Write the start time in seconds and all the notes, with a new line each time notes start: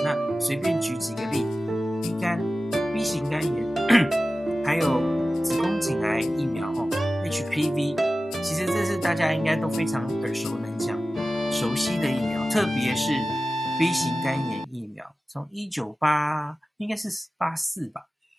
Already playing: C3 A#3 D4 F4 G4 D5
0.28 A#2 F4
0.46 shaker
0.64 A2 E4 E5, shaker
1.00 G3
1.16 A3, shaker
1.33 A2 E4 G4, shaker
1.51 shaker
1.68 A3 A4
2.03 C#4, shaker
2.20 shaker
2.38 E4 G4
2.72 D2 D4 F4 D5, shaker
3.09 A3
3.25 shaker
3.42 D4 F4, shaker
3.76 F4 G4 F5
4.11 D4 E5, shaker
4.46 F4
4.65 shaker
4.81 E2 E3 G3 C4 D5, shaker
4.85 E4
5.19 G3
5.35 shaker
5.50 C4 E4 C5, shaker
5.58 A#4
5.63 C5
5.85 E4 G4
6.22 C4, shaker
6.56 E4
6.74 shaker
6.91 G2 D4 G4 D5, shaker
7.29 A#3
7.45 shaker
7.62 D4 F4, shaker
7.97 G4 E5
8.32 F2 D5, shaker
8.67 G2 F4 C#5
8.85 shaker
9.02 A2 C#4 E4, shaker
9.39 A3
9.73 C#4 E4, shaker
10.09 E4 G4, shaker
10.27 shaker
10.45 C#4, shaker
10.80 E4 F4, shaker
11.15 D2 D3 A3 D4 F4 D5
11.51 D4
11.85 D3 E5
12.20 A3 F5
12.56 A2 G5
12.92 A#2 A5
13.29 C3 E4
13.65 C4
14.00 E3
14.35 A3